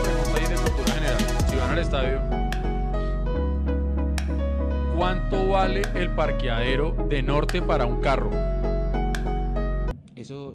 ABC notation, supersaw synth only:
X:1
M:4/4
L:1/16
Q:"Swing 16ths" 1/4=145
K:F#mix
V:1 name="Supersaw synth"
[EBdfg]2 [EBdfc']4 [EBdfb] [EBdfg] [EBdfg]3 [EBdfg] [EBdfg]2 [EBdfb]2 | z16 | z16 | z16 |
z16 | z16 |]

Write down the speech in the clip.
pregunta ahí de cultura general. Si van al estadio, ¿cuánto vale el parqueadero de norte para un carro? ¿Eso